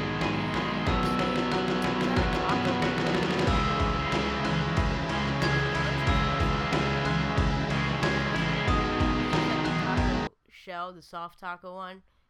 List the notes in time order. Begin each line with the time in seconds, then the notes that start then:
Already playing: B1 G#2 B2 D#3 G#3 B3 D#4 G#4 G#6
0.21 B1 G#2 B2 D#3 G#3 D#4 G#4, snare
0.54 B1 G#2 B2 D#3 G#3 D#4 G#4, snare
0.87 B1 B2 F#3 B3 C#4 F#4 E6, kick, snare
1.03 snare
1.19 B1 B2 F#3 B3 C#4 F#4, snare
1.36 snare
1.52 B1 B2 F#3 B3 C#4 F#4 F#6, snare
1.68 snare
1.84 B1 B2 F#3 B3 C#4 F#4, snare
2.01 snare
2.16 B1 B2 F#3 B3 C#4 F#4 F#6, kick, snare
2.33 snare
2.49 F#2 B2 F#3 B3 C#4 F#4, snare
2.65 snare
2.81 B1 B2 F#3 B3 C#4 F#4, snare
2.98 snare
3.07 snare
3.15 D#2 B2 F#3 B3 C#4 F#4, snare
3.23 snare
3.31 snare
3.39 snare
3.46 C#2 C#3 E3 G#3 C#4 E6, kick, crash
3.79 C#2 C#3 E3 G#3 C#4, kick, crash
3.95 E3 G#3 C#4
4.12 C#2 C#3 E3 G#3 C#4, snare, crash
4.28 E3 G#3 C#4
4.44 C#2 C#3 E3 G#3 C#4 F#6, muted distorted electric guitar stroke, crash
4.60 E3 G#3 C#4, muted distorted electric guitar stroke
4.77 C#2 E3, kick, crash
4.93 E3 G#3 C#4
5.09 C#2 C#3 E3 G#3 C#4, crash
5.26 muted distorted electric guitar stroke, snare
5.41 C#2 C#3 E3 G#3 C#4 G#6, snare, crash
5.73 C#2 C#3 E3 G#3 C#4 E4, crash
5.90 E3 G#3 C#4
6.06 C#2 C#3 E3 G#3 C#4 E6, kick, crash
6.39 C#2 C#3 E3 G#3 C#4, kick, crash
6.56 E3 G#3 C#4
6.71 C#2 C#3 E3 G#3 C#4, snare, crash
6.88 E3 G#3 C#4
7.04 C#2 C#3 E3 G#3 C#4 F#6, muted distorted electric guitar stroke, crash
7.20 E3 G#3 C#4, muted distorted electric guitar stroke
7.38 C#2 E3, kick, crash
7.52 E3 G#3 C#4
7.68 C#2 C#3 E3 G#3 C#4, crash
7.86 muted distorted electric guitar stroke, snare
8.01 C#2 C#3 E3 G#3 C#4 G#6, snare, crash
8.33 A1 C#3 E3 G#3 C#4 E4, crash
8.50 E3 G#3 C#4
8.66 B1 B2 D#3 G#3 D#4 D#6, kick, crash
8.98 B1 B2 D#3 G#3 D#4, kick, crash
9.15 D#3 G#3 D#4
9.31 B1 B2 D#3 G#3 D#4, snare, crash
9.46 D#3 G#3 D#4
9.63 B1 B2 D#3 G#3 D#4 F#6, muted distorted electric guitar stroke, crash
9.79 D#3 G#3 D#4, muted distorted electric guitar stroke
9.97 B1 D#3, kick, crash
10.11 D#3 G#3 D#4